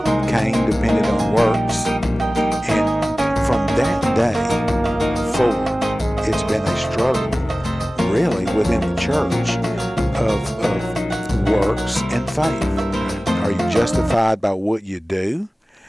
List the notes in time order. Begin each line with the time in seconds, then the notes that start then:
0.03 C2 C3 G#3 A#3 D#4 A#4 C5, pandeiro, tamborim, shaker, surdo
0.08 G#5
0.21 D#4 G#5, pandeiro, shaker
0.25 C5
0.37 C4, pandeiro, tamborim, shaker
0.53 C2 G#3 A#3 D#4 A#4 C5 G#5, pandeiro, tamborim, shaker, surdo
0.71 C2 C3 A#3, pandeiro, shaker, surdo
0.88 G#3 A#3 D#4 C5 G#5, pandeiro, tamborim, shaker
1.03 A#4 C5 G#5, pandeiro, tamborim
1.19 A1 C5 G#5, pandeiro, shaker, surdo
1.37 A#1 A#2 G3 A#3 D#4 G4 A#4 D#5 G5, pandeiro, shaker, surdo
1.54 pandeiro, tamborim, shaker
1.69 G4 A#4 D#5 G5, pandeiro, tamborim, shaker, surdo
1.85 A#1 G3 A#3 D#4 G4 A#4 D#5 G5, pandeiro, shaker, surdo
2.03 A#1 A#2, pandeiro, tamborim, shaker, surdo
2.20 A#4 D#5 G5, pandeiro, tamborim, shaker
2.35 G3 A#3 D#4 G4 A#4 D#5 G5, pandeiro, shaker
2.52 A#4 D#5 G5, pandeiro, shaker, surdo
2.69 G#1 G#2 D#3 A#3 D#4 G#4 A#4 D#5 G#5, pandeiro, tamborim, shaker, surdo
2.87 A#4 D#5 G#5, pandeiro, shaker
3.02 pandeiro, tamborim, shaker
3.18 G#1 D#3 A#3 C#4 D#4 G#4 A#4 D#5 G#5, pandeiro, tamborim, shaker, surdo
3.36 G#1 D#3, pandeiro, shaker, surdo
3.53 A#4 D#5 G#5, pandeiro, tamborim, shaker
3.68 D#3 A#3 C#4 D#4 G#4 A#4 D#5 G#5, pandeiro, tamborim
3.83 G#1 A#4 D#5 G#5, pandeiro, shaker, surdo
4.01 F#1 F#2 A#3 C4 D#4 F#4 A#4 D#5 F5, pandeiro, shaker, surdo
4.20 pandeiro, tamborim, shaker
4.33 A#3 F#4 A#4 D#5 F5, pandeiro, tamborim, surdo
4.49 A#1 F3 A#3 D#4 F#4 A#4 D#5 F5, pandeiro, shaker, surdo
4.67 G1 F#2, pandeiro, tamborim, shaker, surdo
4.84 A#4 D#5 F5, pandeiro, tamborim, shaker
5.00 F3 A#3 D#4 F#4 A#4 D#5 F5, pandeiro, shaker
5.15 A#4 D#5 F5, pandeiro, shaker, surdo
5.33 G#1 G#2 D#3 G#3 C4 D#4 G#4 C5 D#5, pandeiro, tamborim, shaker, surdo
5.51 G#4 C5 D#5, pandeiro, shaker
5.66 pandeiro, tamborim
5.81 G#1 D#3 G#3 C4 D#4 G#4 C5 D#5, pandeiro, tamborim, shaker, surdo
6.00 G#1 D#3 G#3, pandeiro, shaker, surdo
6.17 G#4 C5 D#5, pandeiro, tamborim, shaker
6.32 D#3 G#3 A3 C4 D#4 G#4 C5 D#5, pandeiro, tamborim, shaker
6.47 F#1 G#4 C5 D#5, pandeiro, shaker, surdo
6.66 F1 F2 D#3 A3 C4 F4 A4 C5 D#5, pandeiro, shaker, surdo
6.84 pandeiro, tamborim, shaker
6.98 F4 A4 C5 D#5, pandeiro, tamborim, shaker
7.14 C2 D#3 A3 C4 F4 A4 C5 D#5, pandeiro, shaker, surdo
7.32 F1 C3, pandeiro, tamborim, shaker, surdo
7.49 A4 C5 D#5, pandeiro, tamborim, shaker
7.64 D#3 A3 C4 F4 A4 C5 D#5, pandeiro, shaker
7.80 A4 C5 D#5, pandeiro, shaker, surdo
7.98 A#1 A#2 F3 A#3 C#4 F4 A#4 C#5 F5, pandeiro, tamborim, shaker, surdo
8.14 A#4 C#5 F5, pandeiro, shaker
8.30 muted cavaquinho stroke, pandeiro, tamborim
8.46 F3 A#3 C4 C#4 A#4 C#5 F5, pandeiro, tamborim, shaker, surdo
8.64 F2 C#4, pandeiro, shaker, surdo
8.81 F3 A#4 C#5 F5, pandeiro, tamborim, shaker
8.96 F3 A#3 C#4, pandeiro, tamborim
9.11 C#4 A#4 C#5 F5, pandeiro, shaker, surdo
9.30 A#1 A#2 F#3 C4 C#4 F4 F#4 A#4 C#5 F5, pandeiro, shaker, surdo
9.47 F#3 A#3 C#4 F4 A#4 C#5 F5, pandeiro, tamborim, shaker
9.62 F#3 A3 C#4 F4, muted cavaquinho stroke, pandeiro, tamborim, shaker, surdo
9.78 F#3 A#4 C#5 F5, pandeiro, shaker, surdo
9.96 C#2 A#2 F3 C#4 F4, pandeiro, tamborim, shaker, surdo
10.13 A#4 C#5 F5, pandeiro, tamborim, shaker
10.28 F#4 A#4 C#5 F5, pandeiro, shaker
10.44 A3 A#4 C#5 F5, pandeiro, shaker, surdo
10.62 A#1 A#2 F#3 A#3 C#4 D#4 A#4 C#5 F#5, pandeiro, tamborim, shaker, surdo
10.79 F#3 A#4 C#5 F#5, pandeiro, shaker
10.95 F#3 C#4 D#4, muted cavaquinho stroke, pandeiro, tamborim, shaker
11.10 A#4 C#5 F#5, pandeiro, tamborim, shaker, surdo
11.29 B1 A#2, pandeiro, shaker, surdo
11.45 F#3 C#4 D#4 A#4 C#5 F#5, pandeiro, tamborim, shaker
11.62 pandeiro, tamborim, shaker
11.77 A#4 C#5 F#5, pandeiro, shaker, surdo
11.94 C2 C3 G3 A#3 E4 A#4 C5 E5, pandeiro, shaker, surdo
12.12 A#4 C5 E5, pandeiro, tamborim, shaker
12.26 muted cavaquinho stroke, pandeiro, tamborim, shaker, surdo
12.42 G3 A#3 E4 A#4 C5 E5, pandeiro, shaker, surdo
12.61 G2, pandeiro, tamborim, shaker, surdo
12.77 A#4 C5 E5, pandeiro, tamborim, shaker
12.92 G3 A#3 E4 A#4 C5 E5, pandeiro
13.08 A#4 C5 E5, pandeiro, shaker, surdo
13.26 F2 D#3 A3 C4 F4 A4 C5 D#5, pandeiro, tamborim, shaker, surdo
13.43 A4 C5 D#5, pandeiro, shaker
13.59 D#3 A3 C4 F4, muted cavaquinho stroke, pandeiro, tamborim
13.73 D4 A4 C5 D#5, pandeiro, tamborim, shaker, surdo
13.93 F2 C3 D#4, pandeiro, shaker, surdo
14.09 D#3 A3 C4 A4 C5 D#5, pandeiro, tamborim, shaker